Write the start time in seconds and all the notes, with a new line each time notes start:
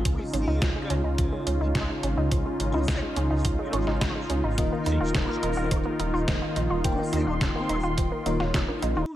Already playing: F4
0.05 C#2 C#3 F3 C#4 D#4, kick, closed hi-hat
0.19 G#3
0.33 G#1 C#4, closed hi-hat
0.48 C#2 D#4
0.62 C#2 F3, kick, snare, closed hi-hat
0.76 G#3
0.90 C#2 C#4, closed hi-hat
1.04 C#2 D#4
1.18 C#2 F3, kick, closed hi-hat
1.32 G#3
1.47 C#2 C#4, closed hi-hat
1.61 C#2 D#4
1.75 C#2 F3, kick, snare, closed hi-hat
1.89 G#3
2.03 G#1 C#4, closed hi-hat
2.17 C#2 D#4
2.31 C#2 F3, kick, closed hi-hat
2.46 G#3
2.60 G#1 C#4, closed hi-hat
2.74 C#2 D#4
2.88 C#2 F3, kick, snare, closed hi-hat
3.02 G#3
3.16 C#2 C#4, closed hi-hat
3.30 C#2 D#4
3.45 C#2 F3, kick, closed hi-hat
3.59 G#3
3.73 G#1 C#4, closed hi-hat
3.87 G#1 D#4, snare
4.01 G#1 F3, kick, snare, closed hi-hat
4.16 G#3
4.30 C#2 C#4, closed hi-hat
4.44 G#1 D#4
4.58 D#1 D#3 F3 A#3 D#4 F4 A#4 D#5, kick, closed hi-hat
4.72 A#3
4.86 D#2 D#4, closed hi-hat
5.00 D#1 F4
5.14 D#1 F3, kick, snare, closed hi-hat
5.29 A#3
5.43 D#1 D#4, closed hi-hat
5.57 D#1 F4
5.71 D#1 F3, kick, closed hi-hat
5.85 A#3
5.99 D#1 D#4, closed hi-hat
6.14 D#1 F4
6.28 D#1 D#3 F3 A#3 D#4 F4 A#4 D#5, kick, snare, closed hi-hat
6.42 A#3
6.56 A#1 D#4, closed hi-hat
6.70 D#1 F4
6.84 D#1 D#3 F3 A#3 D#4 F4 A#4 G5 C6, kick, closed hi-hat
6.99 A#3
7.13 D#2 D#4, closed hi-hat
7.27 D#1 F4
7.41 D#1 F3, kick, snare, closed hi-hat
7.55 A#3
7.69 D#1 D#4, closed hi-hat
7.83 D#1 F4
7.98 D#1 F3, kick, closed hi-hat
8.12 A#3
8.26 D#1 D#3 A#3 D#4 F4 A#4 C#5, closed hi-hat
8.40 D#1 F4, snare
8.54 D#1 F3, kick, snare, closed hi-hat
8.68 A#3
8.82 A#1 D#4, closed hi-hat
8.97 D#1 F4